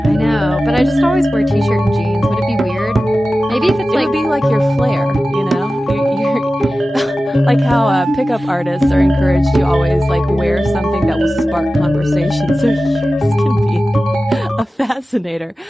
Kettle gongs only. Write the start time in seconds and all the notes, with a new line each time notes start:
Already playing: C#2
0.04 D4
0.78 D4
1.50 A2
2.23 D4
2.96 A4
3.69 D4
4.42 C#3
5.15 D4
5.88 C#5
6.62 D4
7.35 C#3
8.09 D4
8.82 C#4
8.86 C#2
9.55 D4
11.02 D4
11.76 D4
12.48 D4
13.23 A2
13.95 D4